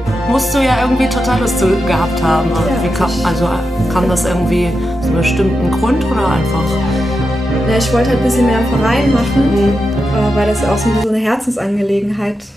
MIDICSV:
0, 0, Header, 1, 8, 480
1, 0, Start_track
1, 0, Tempo, 618557
1, 60, Time_signature, 4, 2, 24, 8
1, 8565, End_track
2, 0, Start_track
2, 0, Title_t, "Violin section"
2, 0, Program_c, 0, 48
2, 51, Note_on_c, 0, 81, 81
2, 745, Note_off_c, 0, 81, 0
2, 772, Note_on_c, 0, 79, 68
2, 1015, Note_on_c, 0, 77, 71
2, 1016, Note_off_c, 0, 79, 0
2, 1958, Note_off_c, 0, 77, 0
2, 1973, Note_on_c, 0, 72, 53
2, 3388, Note_off_c, 0, 72, 0
2, 3898, Note_on_c, 0, 75, 53
2, 4348, Note_off_c, 0, 75, 0
2, 4375, Note_on_c, 0, 79, 54
2, 4534, Note_off_c, 0, 79, 0
2, 4541, Note_on_c, 0, 81, 58
2, 4699, Note_on_c, 0, 82, 57
2, 4701, Note_off_c, 0, 81, 0
2, 4853, Note_on_c, 0, 84, 66
2, 4859, Note_off_c, 0, 82, 0
2, 5335, Note_on_c, 0, 79, 68
2, 5336, Note_off_c, 0, 84, 0
2, 5817, Note_off_c, 0, 79, 0
2, 5818, Note_on_c, 0, 75, 64
2, 6289, Note_off_c, 0, 75, 0
2, 6296, Note_on_c, 0, 79, 66
2, 6458, Note_off_c, 0, 79, 0
2, 6465, Note_on_c, 0, 81, 70
2, 6622, Note_off_c, 0, 81, 0
2, 6622, Note_on_c, 0, 82, 66
2, 6780, Note_on_c, 0, 84, 77
2, 6781, Note_off_c, 0, 82, 0
2, 7258, Note_on_c, 0, 79, 78
2, 7260, Note_off_c, 0, 84, 0
2, 7739, Note_off_c, 0, 79, 0
2, 7739, Note_on_c, 0, 77, 75
2, 8210, Note_off_c, 0, 77, 0
2, 8222, Note_on_c, 0, 80, 73
2, 8381, Note_off_c, 0, 80, 0
2, 8389, Note_on_c, 0, 82, 73
2, 8544, Note_off_c, 0, 82, 0
2, 8565, End_track
3, 0, Start_track
3, 0, Title_t, "Violin section"
3, 0, Program_c, 1, 48
3, 64, Note_on_c, 1, 72, 52
3, 65, Note_on_c, 1, 65, 57
3, 3716, Note_off_c, 1, 65, 0
3, 3716, Note_off_c, 1, 72, 0
3, 3906, Note_on_c, 1, 67, 46
3, 3909, Note_on_c, 1, 72, 43
3, 7712, Note_off_c, 1, 67, 0
3, 7713, Note_off_c, 1, 72, 0
3, 7736, Note_on_c, 1, 68, 62
3, 7737, Note_on_c, 1, 65, 62
3, 8565, Note_off_c, 1, 65, 0
3, 8565, Note_off_c, 1, 68, 0
3, 8565, End_track
4, 0, Start_track
4, 0, Title_t, "Analog synth pad"
4, 0, Program_c, 2, 89
4, 59, Note_on_c, 2, 65, 60
4, 60, Note_on_c, 2, 57, 62
4, 60, Note_on_c, 2, 77, 58
4, 61, Note_on_c, 2, 60, 56
4, 3869, Note_off_c, 2, 65, 0
4, 3869, Note_off_c, 2, 77, 0
4, 3891, Note_off_c, 2, 60, 0
4, 3896, Note_on_c, 2, 75, 57
4, 3899, Note_on_c, 2, 55, 59
4, 3900, Note_off_c, 2, 57, 0
4, 3900, Note_on_c, 2, 60, 58
4, 3900, Note_on_c, 2, 67, 58
4, 7709, Note_off_c, 2, 60, 0
4, 7738, Note_off_c, 2, 75, 0
4, 7739, Note_on_c, 2, 56, 62
4, 7739, Note_on_c, 2, 65, 62
4, 7739, Note_on_c, 2, 77, 60
4, 7740, Note_off_c, 2, 55, 0
4, 7740, Note_off_c, 2, 67, 0
4, 7740, Note_on_c, 2, 49, 63
4, 8565, Note_off_c, 2, 49, 0
4, 8565, Note_off_c, 2, 56, 0
4, 8565, Note_off_c, 2, 65, 0
4, 8565, Note_off_c, 2, 77, 0
4, 8565, End_track
5, 0, Start_track
5, 0, Title_t, "Synth pluck"
5, 0, Program_c, 3, 84
5, 66, Note_on_c, 3, 53, 72
5, 208, Note_off_c, 3, 53, 0
5, 542, Note_on_c, 3, 60, 55
5, 685, Note_off_c, 3, 60, 0
5, 1022, Note_on_c, 3, 53, 71
5, 1165, Note_off_c, 3, 53, 0
5, 1263, Note_on_c, 3, 57, 51
5, 1406, Note_off_c, 3, 57, 0
5, 1502, Note_on_c, 3, 60, 47
5, 1646, Note_off_c, 3, 60, 0
5, 1746, Note_on_c, 3, 65, 47
5, 1888, Note_off_c, 3, 65, 0
5, 1982, Note_on_c, 3, 53, 69
5, 2125, Note_off_c, 3, 53, 0
5, 2460, Note_on_c, 3, 60, 51
5, 2604, Note_off_c, 3, 60, 0
5, 2942, Note_on_c, 3, 53, 67
5, 3086, Note_off_c, 3, 53, 0
5, 3183, Note_on_c, 3, 57, 50
5, 3326, Note_off_c, 3, 57, 0
5, 3424, Note_on_c, 3, 60, 48
5, 3567, Note_off_c, 3, 60, 0
5, 3667, Note_on_c, 3, 65, 49
5, 3809, Note_off_c, 3, 65, 0
5, 3907, Note_on_c, 3, 48, 71
5, 4049, Note_off_c, 3, 48, 0
5, 4385, Note_on_c, 3, 55, 47
5, 4528, Note_off_c, 3, 55, 0
5, 4871, Note_on_c, 3, 48, 64
5, 5012, Note_off_c, 3, 48, 0
5, 5110, Note_on_c, 3, 51, 53
5, 5251, Note_off_c, 3, 51, 0
5, 5348, Note_on_c, 3, 55, 46
5, 5489, Note_off_c, 3, 55, 0
5, 5591, Note_on_c, 3, 60, 51
5, 5732, Note_off_c, 3, 60, 0
5, 5832, Note_on_c, 3, 48, 75
5, 5972, Note_off_c, 3, 48, 0
5, 6312, Note_on_c, 3, 55, 52
5, 6452, Note_off_c, 3, 55, 0
5, 6792, Note_on_c, 3, 48, 73
5, 6932, Note_off_c, 3, 48, 0
5, 7028, Note_on_c, 3, 51, 53
5, 7170, Note_off_c, 3, 51, 0
5, 7268, Note_on_c, 3, 55, 51
5, 7410, Note_off_c, 3, 55, 0
5, 7503, Note_on_c, 3, 60, 55
5, 7646, Note_off_c, 3, 60, 0
5, 7740, Note_on_c, 3, 49, 78
5, 7884, Note_off_c, 3, 49, 0
5, 8224, Note_on_c, 3, 56, 54
5, 8367, Note_off_c, 3, 56, 0
5, 8565, End_track
6, 0, Start_track
6, 0, Title_t, "Viola section"
6, 0, Program_c, 4, 48
6, 57, Note_on_c, 4, 53, 63
6, 57, Note_on_c, 4, 60, 54
6, 282, Note_off_c, 4, 53, 0
6, 539, Note_on_c, 4, 53, 41
6, 601, Note_off_c, 4, 53, 0
6, 1021, Note_on_c, 4, 53, 52
6, 1244, Note_off_c, 4, 53, 0
6, 1262, Note_on_c, 4, 53, 38
6, 1324, Note_off_c, 4, 53, 0
6, 1500, Note_on_c, 4, 53, 38
6, 1562, Note_off_c, 4, 53, 0
6, 1740, Note_on_c, 4, 53, 37
6, 1802, Note_off_c, 4, 53, 0
6, 1983, Note_on_c, 4, 53, 45
6, 2205, Note_off_c, 4, 53, 0
6, 2380, Note_off_c, 4, 60, 0
6, 2464, Note_on_c, 4, 48, 44
6, 2911, Note_off_c, 4, 48, 0
6, 2939, Note_on_c, 4, 51, 50
6, 3099, Note_off_c, 4, 51, 0
6, 3104, Note_on_c, 4, 53, 41
6, 3262, Note_off_c, 4, 53, 0
6, 3267, Note_on_c, 4, 55, 45
6, 3422, Note_on_c, 4, 57, 45
6, 3424, Note_off_c, 4, 55, 0
6, 3901, Note_off_c, 4, 57, 0
6, 3904, Note_on_c, 4, 51, 51
6, 3904, Note_on_c, 4, 60, 47
6, 4125, Note_off_c, 4, 51, 0
6, 4385, Note_on_c, 4, 51, 33
6, 4447, Note_off_c, 4, 51, 0
6, 4865, Note_on_c, 4, 51, 43
6, 5086, Note_off_c, 4, 51, 0
6, 5104, Note_on_c, 4, 51, 35
6, 5166, Note_off_c, 4, 51, 0
6, 5343, Note_on_c, 4, 51, 39
6, 5405, Note_off_c, 4, 51, 0
6, 5582, Note_on_c, 4, 51, 44
6, 5644, Note_off_c, 4, 51, 0
6, 5820, Note_on_c, 4, 51, 53
6, 6043, Note_off_c, 4, 51, 0
6, 6303, Note_on_c, 4, 51, 36
6, 6365, Note_off_c, 4, 51, 0
6, 6780, Note_on_c, 4, 51, 56
6, 7003, Note_off_c, 4, 51, 0
6, 7018, Note_on_c, 4, 51, 48
6, 7080, Note_off_c, 4, 51, 0
6, 7257, Note_on_c, 4, 51, 52
6, 7319, Note_off_c, 4, 51, 0
6, 7497, Note_on_c, 4, 51, 54
6, 7559, Note_off_c, 4, 51, 0
6, 7711, Note_off_c, 4, 60, 0
6, 7734, Note_on_c, 4, 65, 60
6, 7736, Note_on_c, 4, 56, 64
6, 7961, Note_off_c, 4, 56, 0
6, 8221, Note_on_c, 4, 56, 40
6, 8283, Note_off_c, 4, 56, 0
6, 8565, Note_off_c, 4, 65, 0
6, 8565, End_track
7, 0, Start_track
7, 0, Title_t, "Cello section"
7, 0, Program_c, 5, 48
7, 56, Note_on_c, 5, 45, 61
7, 119, Note_off_c, 5, 45, 0
7, 538, Note_on_c, 5, 45, 44
7, 600, Note_off_c, 5, 45, 0
7, 1019, Note_on_c, 5, 45, 55
7, 1081, Note_off_c, 5, 45, 0
7, 1260, Note_on_c, 5, 45, 38
7, 1322, Note_off_c, 5, 45, 0
7, 1501, Note_on_c, 5, 45, 35
7, 1563, Note_off_c, 5, 45, 0
7, 1741, Note_on_c, 5, 45, 32
7, 1803, Note_off_c, 5, 45, 0
7, 1982, Note_on_c, 5, 45, 47
7, 2044, Note_off_c, 5, 45, 0
7, 2461, Note_on_c, 5, 45, 31
7, 2523, Note_off_c, 5, 45, 0
7, 2937, Note_on_c, 5, 45, 45
7, 2999, Note_off_c, 5, 45, 0
7, 3178, Note_on_c, 5, 45, 32
7, 3240, Note_off_c, 5, 45, 0
7, 3419, Note_on_c, 5, 45, 33
7, 3481, Note_off_c, 5, 45, 0
7, 3660, Note_on_c, 5, 45, 31
7, 3722, Note_off_c, 5, 45, 0
7, 3900, Note_on_c, 5, 48, 52
7, 3962, Note_off_c, 5, 48, 0
7, 4380, Note_on_c, 5, 48, 37
7, 4442, Note_off_c, 5, 48, 0
7, 4860, Note_on_c, 5, 48, 51
7, 4922, Note_off_c, 5, 48, 0
7, 5101, Note_on_c, 5, 48, 37
7, 5164, Note_off_c, 5, 48, 0
7, 5342, Note_on_c, 5, 48, 38
7, 5404, Note_off_c, 5, 48, 0
7, 5582, Note_on_c, 5, 48, 39
7, 5644, Note_off_c, 5, 48, 0
7, 5823, Note_on_c, 5, 48, 57
7, 5885, Note_off_c, 5, 48, 0
7, 6303, Note_on_c, 5, 48, 41
7, 6365, Note_off_c, 5, 48, 0
7, 6784, Note_on_c, 5, 48, 62
7, 6846, Note_off_c, 5, 48, 0
7, 7023, Note_on_c, 5, 48, 46
7, 7085, Note_off_c, 5, 48, 0
7, 7260, Note_on_c, 5, 48, 44
7, 7322, Note_off_c, 5, 48, 0
7, 7500, Note_on_c, 5, 48, 44
7, 7562, Note_off_c, 5, 48, 0
7, 7739, Note_on_c, 5, 49, 63
7, 7801, Note_off_c, 5, 49, 0
7, 8218, Note_on_c, 5, 49, 44
7, 8281, Note_off_c, 5, 49, 0
7, 8565, End_track
8, 0, Start_track
8, 0, Title_t, "Sub bass"
8, 0, Program_c, 6, 38
8, 56, Note_on_c, 6, 33, 58
8, 3901, Note_on_c, 6, 36, 55
8, 3913, Note_off_c, 6, 33, 0
8, 7740, Note_on_c, 6, 37, 61
8, 7752, Note_off_c, 6, 36, 0
8, 8565, Note_off_c, 6, 37, 0
8, 8565, End_track
0, 0, End_of_file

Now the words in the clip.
musst du ja irgendwie total Lust zu, gehabt haben. Ja, kam, also kam das irgendwie aus einem bestimmten Grund oder einfach Na, ich wollte halt ein bisschen mehr im Verein machen, äh, weil das ja auch so ein bisschen eine Herzensangelegenheit